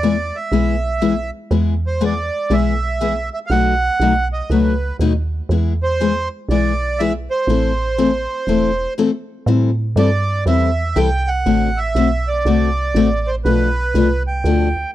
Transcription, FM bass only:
0.00 0.32 E2 medium
0.52 1.31 B1 medium
1.51 2.31 E2 loud
2.50 3.30 B1 medium
3.50 3.90 B1 medium
4.00 4.42 B1 medium
4.50 4.92 C#2 medium
4.99 5.42 D#2 medium
5.49 6.29 E2 medium
6.49 7.28 B1 medium
7.47 8.27 A1 loud
8.47 8.87 E1 medium
9.46 9.95 A2 medium
9.96 10.45 G2 medium
10.46 10.95 E2 medium
10.96 11.45 C2 medium
11.46 11.95 A1 medium
11.95 12.44 B1 medium
12.45 12.94 C2 medium
12.95 13.43 A1 medium
13.45 13.94 B1 loud
13.95 14.43 C2 medium
14.44 14.74 D2 medium
14.76 14.85 D2 soft

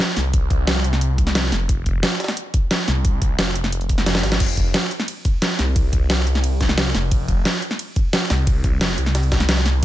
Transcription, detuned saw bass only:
0.17 0.66 C2 loud
0.67 1.51 C2 loud
1.52 1.68 F1 loud
1.69 2.02 F1 loud
2.88 3.37 C2 loud
3.39 4.22 F1 loud
4.23 4.39 G#1 loud
4.40 4.73 F1 loud
5.59 6.08 C2 loud
6.10 6.93 C2 loud
6.95 7.10 F1 loud
7.11 7.44 F1 medium
8.30 8.80 C2 loud
8.81 8.97 F1 loud
8.98 9.81 C2 loud

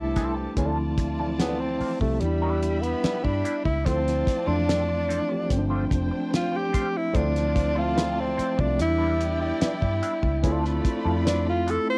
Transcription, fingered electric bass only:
0.00 0.46 C2 medium
0.57 1.76 D2 medium
1.80 muted fingered electric bass stroke soft
2.01 2.19 C2 medium
2.22 2.93 E2 medium
3.04 muted fingered electric bass stroke soft
3.25 3.42 G2 medium
3.66 3.83 C#2 medium
3.86 4.22 D2 loud
4.47 5.19 F2 medium
5.51 5.86 G1 loud
5.91 6.09 F1 medium
7.15 8.34 D2 loud
8.39 muted fingered electric bass stroke soft
8.59 8.77 C2 medium
8.79 9.51 E2 loud
9.62 muted fingered electric bass stroke soft
9.83 10.00 G2 medium
10.23 10.41 C#2 medium
10.44 10.80 D2 loud
11.05 11.77 F2 medium

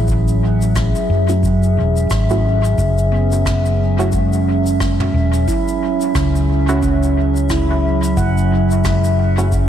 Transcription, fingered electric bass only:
0.00 0.92 A1 medium
1.10 1.79 F#2 medium
1.77 2.07 E1 medium
2.11 2.75 G#1 medium
2.78 5.11 F#1 medium
5.14 5.44 E1 medium
6.15 8.15 C#2 medium
8.17 9.68 F#1 loud

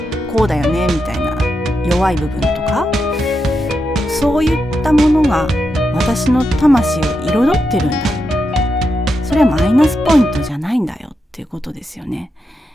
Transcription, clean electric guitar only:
0.64 1.11 D#5 medium
1.16 1.42 D#5 medium
1.42 2.14 B4 medium
2.42 2.93 E5 medium
2.93 3.10 D#5 medium
3.13 3.19 B4 medium
3.20 3.67 C#5 medium
3.70 3.96 B4 medium
3.97 4.32 A#4 medium
4.47 5.24 B4 medium
5.24 5.50 C#5 medium
5.50 5.76 B4 medium
5.76 6.23 D#5 medium
6.78 7.26 D#5 medium
7.27 7.52 D#5 medium
7.52 8.25 F#5 medium
8.29 8.53 D#5 medium
8.54 9.30 F#5 medium
9.30 9.56 E5 medium
9.57 9.81 D#5 medium
9.81 10.06 C#5 medium
10.06 10.43 D#5 medium

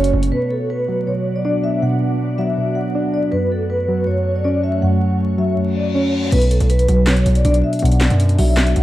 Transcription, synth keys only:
0.00 0.34 F#2 loud
0.00 0.32 F#3 medium
0.00 0.34 C#4 loud
0.32 0.50 B2 medium
0.51 1.06 B2 medium
0.88 1.82 F#3 medium
1.07 1.81 B2 medium
1.45 2.39 D4 loud
1.82 2.00 B2 medium
2.01 2.56 B2 medium
2.39 3.32 F#3 medium
2.58 3.32 B2 medium
2.95 3.32 D4 medium
3.32 3.50 F#2 medium
3.51 4.06 F#2 medium
3.88 4.82 F#3 medium
4.07 4.81 F#2 medium
4.45 5.39 C#4 medium
4.82 5.00 F#2 medium
5.01 5.56 F#2 medium
5.38 6.32 F#3 medium
5.57 6.32 F#2 medium
5.95 6.32 C#4 medium
6.32 6.50 B2 medium
6.51 7.06 B2 medium
6.88 7.82 F#3 medium
7.08 7.81 B2 medium
7.45 8.39 D4 loud
7.82 8.00 B2 medium
8.01 8.56 B2 medium
8.39 8.82 F#3 loud
8.58 8.82 B2 medium

